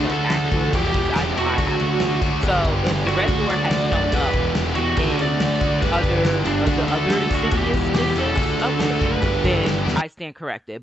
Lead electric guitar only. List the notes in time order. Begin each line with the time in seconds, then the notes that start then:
Already playing: D4
0.12 A4
0.75 G4
1.38 F#4
3.07 F#4
3.51 D5
3.93 D5
4.14 B4
4.76 F#4
5.22 D5
5.81 B4
6.47 D4
6.88 A4
7.13 A4
7.34 F#4
7.57 G4
7.95 G4
8.18 A4
9.06 B4
9.50 A4